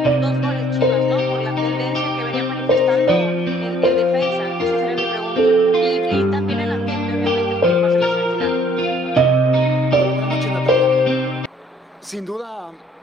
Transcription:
0.00 0.42 C4 medium
0.00 0.80 D#4 medium
0.00 1.18 G4 medium
0.05 3.08 C3 medium
0.05 0.77 D5 loud
0.43 2.33 C4 medium
0.81 1.56 D#4 medium
0.81 1.91 C5 medium
1.18 1.95 G4 medium
1.57 2.69 D#4 medium
1.95 3.87 G4 medium
2.33 3.46 C4 medium
2.69 3.16 D#4 medium
2.69 3.09 C5 medium
3.07 6.12 F3 medium
3.07 3.86 D5 loud
3.47 5.35 C4 medium
3.83 4.59 F4 medium
3.83 4.56 C5 medium
4.22 4.97 G4 medium
4.60 5.73 F4 medium
4.60 5.39 A#4 medium
4.98 6.19 G4 medium
5.36 6.20 C4 medium
5.36 6.15 A4 medium
5.74 6.20 F4 medium
6.11 7.71 G2 medium
6.11 6.84 G4 medium
6.50 7.71 A#3 medium
6.88 7.72 D4 medium
7.24 7.72 G4 medium
7.24 7.64 A#4 medium
7.62 9.23 F3 medium
7.62 8.73 C5 medium
8.02 9.23 A#4 medium
8.40 11.06 C4 medium
8.40 9.19 A#4 medium
8.78 9.24 F4 medium
9.16 11.46 C3 medium
9.16 9.94 D#5 loud
9.54 10.29 D#4 medium
9.92 10.68 G4 medium
9.92 10.71 D5 loud
10.30 11.43 D#4 medium
10.68 11.46 G4 medium
10.68 11.46 C5 loud
11.06 11.46 C4 medium

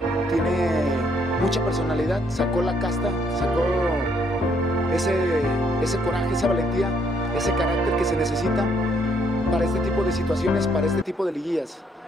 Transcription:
0.00 0.35 C3 soft
0.00 0.17 A#3 medium
0.00 0.35 A#3 soft
0.00 0.17 C#4 soft
0.00 0.35 C#4 soft
0.00 0.37 C#4 medium
0.00 0.17 E4 soft
0.00 0.35 E4 medium
0.00 0.17 C5 medium
0.00 0.36 E5 soft
0.00 0.37 A#5 soft
0.00 2.36 C6 medium
0.04 0.35 G1 medium
0.04 0.37 A#4 medium
0.37 1.35 F1 medium
0.37 1.17 A3 medium
0.37 1.38 A3 soft
0.37 1.17 C4 medium
0.37 1.36 C4 medium
0.37 1.18 F4 medium
0.37 1.40 F4 medium
0.37 0.45 B4 medium
0.37 2.38 C5 medium
0.37 4.37 F5 medium
0.37 2.38 A5 medium
0.42 1.44 A4 medium
0.46 1.21 C5 medium
1.37 2.01 A1 medium
1.37 2.18 A3 medium
1.37 1.71 A3 soft
1.37 1.72 C4 soft
1.37 2.18 C4 soft
1.37 2.18 F4 soft
1.37 1.72 F4 medium
1.37 2.19 G4 medium
1.73 2.03 A3 soft
1.73 2.03 C4 soft
1.73 2.03 F4 soft
2.05 2.37 A1 medium
2.37 3.36 A#1 medium
2.37 3.37 A#2 medium
2.37 3.19 A#3 medium
2.37 4.37 A#3 soft
2.37 3.19 D4 medium
2.37 4.38 D4 soft
2.37 3.19 F4 medium
2.37 4.38 F4 soft
2.37 4.39 D5 medium
2.37 3.19 D5 medium
2.37 4.38 D6 medium
3.40 4.04 C2 medium
3.40 4.20 A#3 soft
3.40 4.20 D4 soft
3.40 4.20 F4 soft
3.40 3.71 G4 medium
3.40 4.21 F5 medium
3.73 4.09 A4 medium
4.06 4.38 G1 medium
4.06 4.32 A#4 medium
4.33 4.41 A#4 medium
4.39 5.38 F1 medium
4.39 4.48 G#3 soft
4.39 4.86 A3 soft
4.39 5.38 C4 soft
4.39 5.21 C4 medium
4.39 5.39 F4 medium
4.39 5.21 F4 medium
4.39 5.38 A4 medium
4.39 6.40 C5 medium
4.39 5.21 C5 medium
4.39 10.43 F5 medium
4.39 6.40 A5 medium
4.39 6.40 C6 medium
4.48 5.24 A3 medium
5.42 6.06 A1 medium
5.42 6.22 A3 soft
5.42 6.40 C4 soft
5.42 6.22 C4 soft
5.42 6.40 F4 soft
5.42 6.22 F4 soft
5.42 6.23 G4 medium
5.42 6.15 A4 medium
6.11 6.41 A1 medium
6.43 7.41 A#1 medium
6.43 7.41 A#2 medium
6.43 7.23 A#3 medium
6.43 8.41 A#3 soft
6.43 7.23 D4 medium
6.43 8.42 D4 soft
6.43 7.23 F4 medium
6.43 8.42 F4 soft
6.43 7.23 D5 medium
6.43 8.45 D5 medium
6.43 8.45 A#5 medium
6.43 8.45 D6 medium
7.37 7.45 C#5 medium
7.42 8.08 C2 medium
7.42 8.24 A#3 soft
7.42 8.24 D4 soft
7.42 8.24 F4 soft
7.42 8.24 A#4 medium
7.42 7.78 D5 medium
7.78 8.09 C5 medium
8.11 8.43 G1 medium
8.11 8.27 A#4 medium
8.43 9.42 A1 medium
8.43 9.42 A2 medium
8.43 8.89 A3 soft
8.43 9.24 A3 medium
8.43 9.42 C4 medium
8.43 9.24 C4 medium
8.43 8.90 F4 medium
8.43 9.25 F4 medium
8.43 9.43 A4 medium
8.43 11.02 C5 medium
8.43 9.25 C5 medium
8.43 10.45 A5 medium
8.43 11.02 C6 medium
9.44 10.10 C2 medium
9.44 10.42 A3 soft
9.44 10.26 A3 medium
9.44 10.42 C4 soft
9.44 10.26 C4 soft
9.44 10.18 F4 medium
9.44 10.26 F4 soft
9.44 10.26 C5 medium
10.12 10.44 F1 medium
10.47 11.02 G1 medium
10.47 11.02 G2 medium
10.47 11.02 G3 medium
10.47 11.02 G3 soft
10.47 11.02 C4 medium
10.47 11.02 C4 soft
10.47 11.02 E4 soft
10.47 11.02 E4 medium
10.47 11.02 C5 medium
10.47 11.02 E5 medium
10.47 11.02 G5 medium

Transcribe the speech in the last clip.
tiene mucha personalidad, sacó la casta, sacó ese, ese coraje, esa valentía, ese carácter que se necesitan para este tipo de situaciones, para este tipo de liguillas.